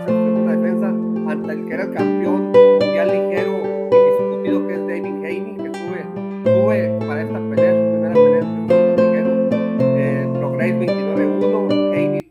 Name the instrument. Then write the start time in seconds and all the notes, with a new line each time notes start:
nylon-string guitar
Already playing: F3
0.08 A3 C5
0.35 G4
1.16 G4
1.44 A4
1.72 C4
1.98 G3 D4 G4
2.26 D4
2.54 B4
2.81 D5
3.09 G4
3.37 A4
3.64 G4
3.92 B4
4.19 G3
4.47 D4
4.75 G4
5.04 G4
5.30 G4
5.59 E4
5.74 G4
5.87 F3
6.16 G3
6.44 A2 C5
6.71 A3
7.01 A4
7.29 A3
7.57 E3 C5
8.12 D3 B4
8.41 E3 A4
8.68 F3 A3 C4 F4 C5
8.97 A3 C5
9.25 C4
9.51 A3 D5
9.79 C3 C5
10.07 F4
10.35 F4
10.60 A3
10.87 G3 D5
11.15 D4 C5
11.41 B4
11.69 D4 D5
11.96 D3